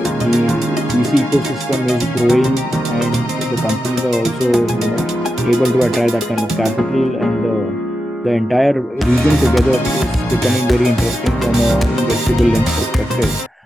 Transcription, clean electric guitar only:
X:1
M:4/4
L:1/16
Q:"Swing 16ths" 1/4=107
K:Ebmix
V:1 name="Clean electric guitar"
E e B z2 e D E E z E z E e D E | C c G z2 c B, C C z C z C c B, C | A a e z2 a G A A z A z A a A, B, | z16 |
E e B z2 e D E E z E z E e D E | C c G z2 c B, C C z C z C c B, C |]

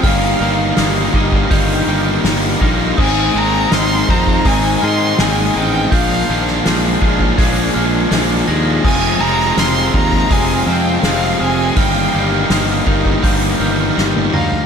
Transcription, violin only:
X:1
M:4/4
L:1/8
Q:1/4=82
K:Eb
V:1 name="Violin"
f2 z6 | a b c' b a c' a g | f2 z6 | a b c' b a g f a |
g2 z4 z f |]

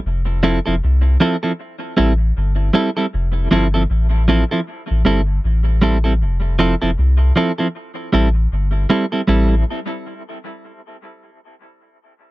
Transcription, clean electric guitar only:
X:1
M:4/4
L:1/16
Q:"Swing 16ths" 1/4=78
K:Am
V:1 name="Clean electric guitar"
z2 [F,CEA] [F,CEA] z2 [F,CEA] [F,CEA] z2 [G,CEA] z3 [G,CEA] [G,CEA] | z2 [F,CEA] [F,CEA] z2 [F,CEA] [F,CEA] z2 [G,CEA] z3 [G,CEA] [G,CEA] | z2 [F,CEA] [F,CEA] z2 [F,CEA] [F,CEA] z2 [G,CEA] z3 [G,CEA] [G,CEA] | [G,CEA] z12 z3 |]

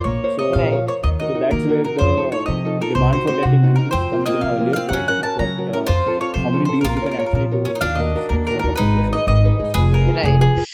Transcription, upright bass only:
X:1
M:6/8
L:1/8
Q:3/8=124
K:Bbm
V:1 name="Upright bass" clef=bass
B,,, z2 B,,3 | E,, z2 E,3 | F,, z2 F,3 | C,, z2 C,3 |
F,, z2 F,3 | G,, z2 G,3 | F,, z2 F,3 | B,,, z2 B,,3 |
[K:Ebm] E,,3 E,,2 E,, | A,,,3 A,,,2 A,, | F,,,3 F,,,2 F,, |]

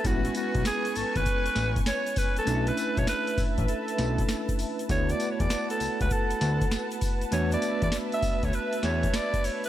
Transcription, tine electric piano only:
X:1
M:4/4
L:1/8
Q:"Swing 16ths" 1/4=99
K:A
V:1 name="Tine electric piano"
[G,B,CE]8 | [A,CD^DE]4- [A,C=D^DE] [A,C=DE]3 | [A,B,EF]8 | [A,B,DF]8 |]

